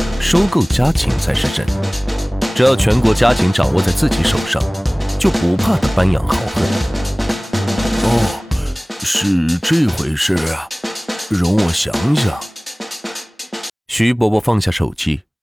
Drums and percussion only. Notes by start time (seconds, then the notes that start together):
0.11 snare
0.22 closed hi-hat
0.35 snare, closed hi-hat
0.46 snare
0.61 closed hi-hat
0.70 kick, closed hi-hat
0.85 closed hi-hat
0.95 kick, closed hi-hat
1.09 snare
1.18 closed hi-hat
1.33 snare
1.44 snare, closed hi-hat
1.68 kick, closed hi-hat
1.82 snare
1.93 closed hi-hat
2.07 snare
2.18 closed hi-hat
2.42 snare, closed hi-hat
2.56 snare
2.66 closed hi-hat
2.80 kick
2.90 kick, closed hi-hat
3.04 snare
3.15 closed hi-hat
3.28 snare
3.38 snare, closed hi-hat
3.53 closed hi-hat
3.63 kick, closed hi-hat
3.77 snare
3.88 closed hi-hat
4.11 snare, closed hi-hat
4.25 snare
4.36 snare, closed hi-hat
4.60 kick, closed hi-hat
4.74 closed hi-hat
4.86 kick, closed hi-hat
4.99 snare
5.09 closed hi-hat
5.24 snare
5.34 snare, closed hi-hat
5.59 snare, closed hi-hat
5.72 snare
5.83 snare, closed hi-hat
5.97 snare
6.31 snare, closed hi-hat
6.46 snare
6.56 snare, closed hi-hat
6.63 snare, closed hi-hat
6.70 snare, closed hi-hat
6.75 snare, closed hi-hat
6.81 kick, closed hi-hat
6.94 snare
7.05 closed hi-hat
7.19 snare
7.29 snare, closed hi-hat
7.43 closed hi-hat
7.53 snare, closed hi-hat
7.68 snare, closed hi-hat
7.78 snare, closed hi-hat
7.85 snare, closed hi-hat
7.92 snare, closed hi-hat
7.97 snare, closed hi-hat
8.03 snare, closed hi-hat
8.09 snare, closed hi-hat
8.16 snare, closed hi-hat
8.22 snare, closed hi-hat
8.27 closed hi-hat
8.51 kick, closed hi-hat
8.66 closed hi-hat
8.76 closed hi-hat
8.90 snare
9.00 closed hi-hat
9.15 snare
9.24 closed hi-hat
9.49 closed hi-hat
9.63 snare
9.73 closed hi-hat
9.87 snare
9.97 closed hi-hat
10.21 closed hi-hat
10.36 snare
10.46 closed hi-hat
10.71 closed hi-hat
10.84 snare
10.95 closed hi-hat
11.08 snare
11.19 closed hi-hat
11.34 closed hi-hat
11.44 closed hi-hat
11.58 snare
11.68 closed hi-hat
11.93 snare, closed hi-hat
12.17 snare, closed hi-hat
12.41 closed hi-hat
12.56 closed hi-hat
12.66 closed hi-hat
12.80 snare
12.91 closed hi-hat
13.04 snare
13.15 closed hi-hat
13.39 closed hi-hat
13.53 snare
13.63 closed hi-hat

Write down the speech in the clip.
收购家禽才是真。只要全国家禽掌握在自己手上，就不怕他班扬豪横。哦，是这回事啊，容我想想。徐伯伯放下手机。